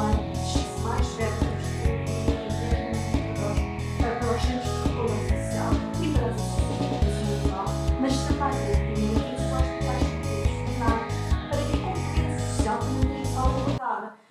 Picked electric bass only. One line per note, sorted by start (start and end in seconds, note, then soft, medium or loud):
0.00 0.13 F#1 medium
0.13 0.30 E1 medium
0.35 0.61 E1 medium
0.78 1.04 E1 medium
1.21 1.38 E1 medium
1.42 1.60 F#1 medium
1.63 1.81 E1 medium
1.85 2.03 F#1 medium
2.07 2.33 F#1 medium
2.50 2.76 F#1 medium
2.92 3.10 F#1 medium
3.14 3.32 G#1 medium
3.36 3.58 F#1 medium
3.58 3.75 E1 medium
3.78 4.05 E1 medium
4.21 4.48 E1 medium
4.65 4.83 E1 medium
4.86 5.04 F#1 medium
5.08 5.26 G#1 medium
5.29 5.47 A1 loud
5.51 5.78 A1 medium
5.94 6.12 A1 medium
6.16 6.34 B1 medium
6.37 6.55 B1 medium
6.59 6.76 A1 medium
6.79 6.97 B1 medium
7.02 7.19 C#2 loud
7.24 7.50 C#2 medium
7.67 7.93 C#2 medium
8.10 8.27 C#2 medium
8.31 8.48 D#2 medium
8.52 8.70 B1 medium
8.74 8.91 C#2 loud
8.96 9.22 C#2 medium
9.38 9.65 C#2 medium
9.81 9.98 C#2 medium
10.02 10.20 D#2 medium
10.24 10.41 F#1 medium
10.45 10.63 G#1 loud
10.66 10.93 G#1 medium
11.10 11.36 G#1 medium
11.52 11.70 G#1 medium
11.74 11.91 B1 medium
11.96 12.13 F#1 medium
12.17 12.34 G#1 medium
12.38 12.65 G#1 medium
12.82 13.08 G#1 medium
13.24 13.42 G#1 medium
13.45 13.63 B1 medium
13.67 13.78 B1 medium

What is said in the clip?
ano existisse mais verba, vamos ter pela primeira vez 10 milhões de euros para os centros de recolha oficial e para as associações de proteção animal, mas também pela primeira vez os hospitais públicos veterinários para que a componente social também esteja salvaguardada.